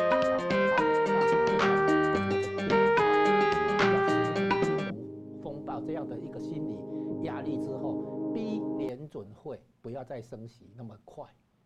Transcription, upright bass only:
0.51 0.71 D#2 medium
0.78 1.27 D#2 medium
1.32 2.10 D#2 medium
2.15 2.65 G2 medium
2.70 2.91 D#2 loud
2.97 3.47 D#2 medium
3.52 3.73 D#2 medium
3.80 3.91 A#1 medium
4.08 4.58 A#1 medium
4.62 4.74 D#2 loud
4.90 7.08 G#1 medium
7.11 8.89 G#1 medium

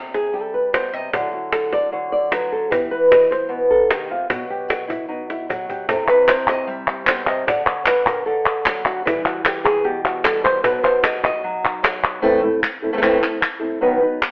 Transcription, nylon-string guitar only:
0.00 0.73 C3 medium
0.14 0.34 G#4 medium
0.33 1.10 G3 medium
0.33 0.53 A4 medium
0.54 0.73 B4 medium
0.73 0.93 B2 medium
0.73 0.93 C5 medium
0.93 1.13 C3 medium
0.93 1.13 D#5 loud
1.13 1.91 D3 medium
1.13 2.30 F#3 soft
1.13 2.70 E4 soft
1.13 1.32 F#4 soft
1.13 1.33 D5 medium
1.33 1.52 F#4 medium
1.53 1.72 A4 medium
1.73 1.92 D5 loud
1.92 2.69 D3 medium
1.92 2.12 C#5 medium
2.12 2.32 D5 loud
2.31 2.71 F#3 medium
2.31 2.51 B4 medium
2.52 2.72 A4 medium
2.71 3.89 E3 medium
2.71 4.28 B3 soft
2.71 2.91 G4 medium
2.91 3.11 B4 medium
3.11 3.30 D#5 loud
3.31 3.51 C5 medium
3.49 4.09 B2 medium
3.49 3.71 B4 medium
3.70 3.91 A4 medium
3.90 4.10 D#3 medium
3.90 4.10 G4 medium
4.10 4.29 C3 medium
4.10 4.30 F4 medium
4.30 5.07 B2 medium
4.30 5.48 F#3 soft
4.30 5.89 B3 soft
4.30 4.50 F#4 medium
4.50 4.68 G4 medium
4.68 4.88 F#4 medium
4.88 5.08 E4 medium
5.08 5.86 B2 medium
5.08 5.29 D#4 medium
5.30 5.49 E4 medium
5.49 5.89 F#3 medium
5.49 5.69 F#4 medium
5.69 5.89 G4 medium
5.89 7.06 C3 medium
5.89 7.45 C4 soft
5.89 7.50 E4 soft
5.89 6.08 A4 medium
6.08 6.28 B4 medium
6.28 6.48 C5 medium
6.48 6.67 D#5 loud
6.67 7.44 G3 medium
6.67 6.87 E5 loud
6.87 7.07 G4 medium
7.06 7.26 B2 medium
7.06 7.27 C5 medium
7.27 7.47 C3 medium
7.27 7.47 D#5 loud
7.47 8.26 D3 medium
7.47 7.66 D5 medium
7.66 7.86 C#5 medium
7.87 8.06 B4 medium
8.06 8.25 A#4 medium
8.26 9.04 D3 medium
8.26 8.86 A4 medium
8.65 9.05 F#3 medium
8.86 9.05 F#4 medium
9.05 10.62 E3 medium
9.05 10.23 G3 soft
9.05 9.25 E4 medium
9.25 9.45 F#4 medium
9.45 9.65 G4 medium
9.64 9.85 G#4 loud
9.84 10.62 B2 medium
9.84 10.04 G4 medium
10.05 10.25 F#4 medium
10.24 10.62 G3 medium
10.24 10.44 A4 medium
10.44 10.63 C5 loud
10.64 12.21 B2 medium
10.64 11.43 F#3 medium
10.64 11.62 D#4 soft
10.64 12.21 F#4 soft
10.64 10.83 B4 medium
10.83 11.03 C5 loud
11.03 11.22 D#5 loud
11.23 11.63 D#5 loud
11.44 11.82 F#3 medium
11.63 12.21 D#4 medium
11.83 12.22 F#3 medium
12.22 12.41 A2 medium
12.22 12.42 E3 medium
12.22 12.42 A3 medium
12.22 12.42 C4 medium
12.22 12.42 E4 medium
12.22 12.41 A4 medium
12.42 12.61 A3 medium
12.42 12.62 C4 medium
12.42 12.62 E4 medium
12.42 12.61 A4 medium
12.62 muted nylon-string guitar stroke medium
12.82 12.91 A3 soft
12.82 12.92 C4 soft
12.82 12.92 E4 medium
12.82 12.92 A4 medium
12.93 12.96 E3 medium
12.93 12.96 A3 medium
12.93 12.97 C4 medium
12.93 12.97 E4 medium
12.93 12.97 A4 medium
12.97 13.01 E3 medium
12.97 13.01 A3 medium
12.97 13.01 C4 medium
12.97 13.01 E4 medium
12.97 13.01 A4 medium
13.02 13.21 A2 medium
13.02 13.21 E3 medium
13.02 13.21 A3 medium
13.02 13.20 C4 medium
13.02 13.20 E4 medium
13.02 13.19 A4 medium
13.20 13.40 A3 soft
13.20 13.40 C4 soft
13.20 13.40 E4 medium
13.20 13.40 A4 soft
13.40 muted nylon-string guitar stroke medium
13.60 13.81 A3 soft
13.60 13.81 C4 soft
13.60 13.80 E4 medium
13.60 13.80 A4 medium
13.81 14.00 B2 medium
13.81 14.01 D#3 medium
13.81 14.00 F#3 medium
13.81 14.01 B3 medium
13.81 13.99 D#4 medium
13.81 13.99 B4 medium
14.00 14.21 F#3 soft
14.00 14.21 B3 medium
14.00 14.20 D#4 medium
14.00 14.20 B4 medium
14.22 muted nylon-string guitar stroke medium

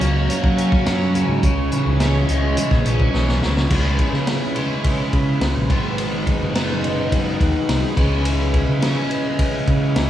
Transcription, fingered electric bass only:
0.00 0.26 C#2 medium
0.44 0.69 F#3 medium
0.86 1.24 F#2 medium
1.28 1.41 G#2 medium
1.43 1.69 C#2 loud
1.86 2.24 C#2 medium
2.28 2.54 C#2 medium
2.71 2.84 A#1 medium
2.85 3.10 A#1 medium
3.13 3.39 B1 medium
3.41 3.67 C#2 medium
3.71 3.96 C#2 medium
4.12 4.38 C#3 medium
5.13 5.38 C#3 medium
5.40 5.53 C#2 medium
5.55 5.68 A#1 medium
5.70 6.37 G#1 medium
6.41 7.36 F#1 medium
7.40 7.53 D#2 medium
7.69 7.81 C2 medium
7.97 8.64 C#2 medium
8.68 8.94 C#3 medium
9.68 9.93 C#3 medium
9.96 10.09 C#2 medium

